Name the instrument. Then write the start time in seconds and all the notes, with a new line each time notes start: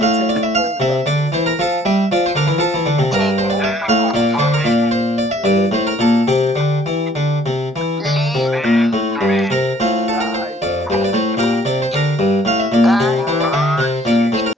harpsichord
0.01 A2 F5
0.29 D5
0.43 E5
0.55 F5
0.80 C3 E5
1.06 D3 D5
1.32 E3 C5
1.46 A#4
1.59 F3 A4
1.85 G3 E5
2.12 F3 D5
2.26 C5
2.35 D3 A#4
2.47 E3
2.58 F3 A4
2.74 E3
2.86 D3
2.99 C3
3.12 G2 A#4
3.38 C5
3.50 D5
3.64 E5
3.88 A2 F5
4.14 A#2 D5
4.38 D3 C5
4.54 A#4
4.64 A#2 D5
4.91 C5
5.18 D5
5.31 E5
5.44 G2 D5
5.71 A2 C5
5.87 A#4
5.99 A#2 A4
6.28 C3 G4
6.56 D3
6.86 E3
7.15 D3
7.46 C3
7.76 E3
8.05 D3
8.35 C3
8.64 A#2
8.93 A2
9.21 G2
9.50 C3 A#4
9.80 A2 F4 C5
10.08 A4
10.20 A#4
10.34 C5
10.62 F2 D5
10.90 G2 C5
11.04 D5
11.13 A2 C5
11.37 A#2 G4 A#4
11.65 C3 D5
11.82 C5
11.94 D3 A#4
12.19 G2
12.45 A2 F5
12.60 E5
12.72 A#2 D5
13.00 C3 G4
13.27 E3 C5
13.40 D5
13.53 D3 E5
13.78 C3 C5
14.05 A#2 D5
14.32 A2 C5
14.46 A#4